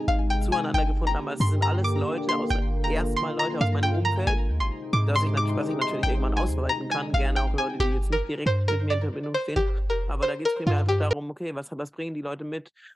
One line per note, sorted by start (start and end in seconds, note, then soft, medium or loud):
0.00 0.70 C3 medium
0.00 0.70 G#3 medium
0.00 0.70 D#4 medium
0.08 0.50 G#1 loud
0.08 0.25 F5 medium
0.30 0.47 G5 medium
0.52 0.69 G#5 medium
0.74 1.16 G1 loud
0.74 4.23 D3 medium
0.74 4.23 A#3 medium
0.74 2.49 G4 medium
0.74 1.05 G5 loud
1.07 1.38 A#5 medium
1.40 2.04 G2 loud
1.40 1.57 C6 medium
1.62 1.79 A#5 medium
1.84 2.26 D6 medium
2.29 2.45 C6 medium
2.50 2.85 G1 loud
2.50 4.25 F4 medium
2.50 2.82 G5 loud
2.84 3.02 F1 loud
2.84 3.15 A#5 medium
3.00 3.16 G1 loud
3.16 3.33 C6 medium
3.39 3.56 A#5 loud
3.61 4.24 G2 loud
3.61 3.77 F5 medium
3.83 3.99 G5 medium
4.05 4.22 A#5 medium
4.27 4.51 G#1 loud
4.27 7.76 C3 medium
4.27 7.76 G#3 medium
4.27 7.76 D#4 medium
4.27 4.58 G#5 loud
4.49 4.62 D#2 loud
4.60 4.71 G#1 loud
4.60 4.91 C6 medium
4.93 5.57 G#2 loud
4.93 5.10 D6 medium
5.15 5.32 C6 loud
5.37 5.79 D6 medium
5.81 5.98 C6 medium
6.03 6.49 G#1 loud
6.03 6.34 G5 loud
6.37 6.68 G#5 medium
6.48 6.69 D#2 loud
6.69 6.86 A#5 medium
6.91 7.08 G#5 medium
7.14 7.56 G#1 loud
7.14 7.31 F5 medium
7.36 7.53 G5 medium
7.58 7.75 G#5 medium
7.80 8.22 G1 loud
7.80 8.11 G4 loud
8.12 8.44 A#4 medium
8.46 9.10 G2 loud
8.46 8.63 C5 medium
8.68 8.85 A#4 medium
8.90 9.32 D5 medium
9.34 9.51 C5 medium
9.56 9.91 G1 loud
9.56 9.87 G4 loud
9.89 10.07 F1 loud
9.89 10.21 A#4 medium
10.06 10.22 G1 loud
10.22 10.39 C5 medium
10.45 10.62 A#4 medium
10.67 11.13 G2 loud
10.67 10.83 F4 medium
10.89 11.05 G4 medium